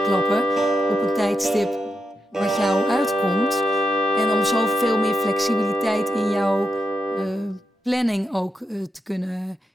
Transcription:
Already playing: harpsichord G2, bassoon G2, oboe G4
0.56 harpsichord A#3 D4
1.44 harpsichord A#3 D4
2.35 harpsichord G2, bassoon G2, oboe G4
2.42 harpsichord G3
2.49 harpsichord A#3
2.56 harpsichord D4
2.63 harpsichord A#4

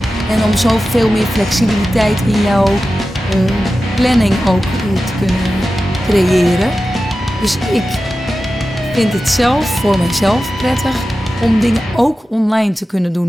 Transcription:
0.04 picked electric bass D#1, distorted electric guitar D#2 A#2 D#3, kick, open hi-hat
0.13 snare
0.20 kick
0.36 picked electric bass F#1, distorted electric guitar F#2 C#3 F#3, snare, open hi-hat
0.53 kick
0.69 picked electric bass B0, distorted electric guitar B1 F#2 B2, kick, open hi-hat
0.79 snare
0.86 kick
1.03 picked electric bass E1, distorted electric guitar E2 B2 E3, high tom
1.18 picked electric bass B0, distorted electric guitar B1 F#2 B2, snare
1.35 picked electric bass B0, distorted electric guitar B1 F#2 B2, kick, crash
1.52 picked electric bass B0, distorted electric guitar B1 F#2, kick
1.68 picked electric bass D#1, distorted electric guitar D#2 A#2 D#3, snare, open hi-hat
1.84 picked electric bass B0, distorted electric guitar B1 F#2, kick
2.00 picked electric bass F#1, distorted electric guitar F#2 C#3 F#3, kick, open hi-hat
2.17 picked electric bass B0, distorted electric guitar B1 F#2, kick
2.33 picked electric bass B0, distorted electric guitar B1 F#2 B2, snare, open hi-hat
2.50 picked electric bass B0, distorted electric guitar B1 F#2
2.66 picked electric bass C1, distorted electric guitar C2 G2 C3, kick, open hi-hat
2.76 snare
2.82 picked electric bass F#1, distorted electric guitar F#2 C#3 F#3, kick
2.99 muted distorted electric guitar stroke, muted picked electric bass stroke, snare, open hi-hat
3.15 picked electric bass B0, distorted electric guitar B1 F#2 B2, kick
3.32 picked electric bass B0, distorted electric guitar B1 F#2, kick, open hi-hat
3.48 picked electric bass D#1, distorted electric guitar D#2 A#2 D#3, kick
3.65 picked electric bass B0, distorted electric guitar B1 F#2, snare, open hi-hat
3.81 picked electric bass B0, distorted electric guitar B1 F#2 B2
3.97 picked electric bass B0, distorted electric guitar B1 F#2 B2, kick, open hi-hat
4.07 snare
4.14 picked electric bass B0, distorted electric guitar B1 F#2, kick
4.30 picked electric bass D#1, distorted electric guitar D#2 A#2 D#3, snare, open hi-hat
4.47 picked electric bass B0, distorted electric guitar B1 F#2, kick
4.63 picked electric bass F#1, distorted electric guitar F#2 C#3 F#3, kick, open hi-hat
4.73 snare
4.80 picked electric bass B0, distorted electric guitar B1 F#2, kick
4.95 picked electric bass B0, distorted electric guitar B1 F#2 B2, snare, open hi-hat
5.13 picked electric bass B0, distorted electric guitar B1 F#2
5.29 picked electric bass D#1, distorted electric guitar D#2 A#2 D#3, kick, open hi-hat
5.38 snare
5.45 kick
5.62 picked electric bass F#1, distorted electric guitar F#2 C#3 F#3, snare, open hi-hat
5.78 kick
5.94 picked electric bass B0, distorted electric guitar B1 F#2 B2, kick, open hi-hat
6.12 kick
6.28 picked electric bass E1, distorted electric guitar E2 B2 E3, lead electric guitar D#5, high tom
6.44 picked electric bass B0, distorted electric guitar B1 F#2 B2, lead electric guitar F#5, snare
6.61 picked electric bass B0, distorted electric guitar B1 F#2 B2, kick, open hi-hat
6.71 snare
6.78 picked electric bass B0, kick, open hi-hat
6.94 picked electric bass B0, lead electric guitar A5, snare, open hi-hat
7.11 picked electric bass B0, lead electric guitar B5, kick, open hi-hat
7.27 picked electric bass B0, kick, open hi-hat
7.45 picked electric bass F#1, kick, open hi-hat
7.61 picked electric bass B0, lead electric guitar F#5, snare, open hi-hat
7.78 picked electric bass B0, lead electric guitar F#5, open hi-hat
7.93 picked electric bass C1, distorted electric guitar C2 G2 C3, lead electric guitar E5, kick, open hi-hat
8.04 snare
8.11 kick, open hi-hat
8.27 picked electric bass C1, lead electric guitar E5, snare, open hi-hat
8.44 picked electric bass C1, kick, open hi-hat
8.60 picked electric bass C1, kick, open hi-hat
8.77 lead electric guitar D#5, kick, open hi-hat
8.92 picked electric bass A1, lead electric guitar E5, snare, open hi-hat
9.11 lead electric guitar F#5, open hi-hat
9.27 picked electric bass B0, distorted electric guitar B1 F#2, kick, open hi-hat
9.31 distorted electric guitar B2
9.44 picked electric bass B0, kick, open hi-hat
9.60 picked electric bass B0, lead electric guitar A5, snare, open hi-hat
9.77 picked electric bass B0, lead electric guitar B5, kick, open hi-hat
9.94 picked electric bass B0, kick, open hi-hat
10.04 snare
10.10 picked electric bass F#1, kick, open hi-hat
10.26 picked electric bass B0, snare, open hi-hat
10.43 picked electric bass B0, open hi-hat
10.59 picked electric bass B0, distorted electric guitar B1 F#2 B2, kick, open hi-hat
10.77 kick, open hi-hat
10.93 picked electric bass B0, snare, open hi-hat
11.09 picked electric bass B0, kick, open hi-hat
11.26 picked electric bass B0, kick, open hi-hat
11.36 snare
11.43 kick, open hi-hat
11.60 picked electric bass F#1, snare
11.76 picked electric bass B0, distorted electric guitar B1 F#2 B2, kick, crash

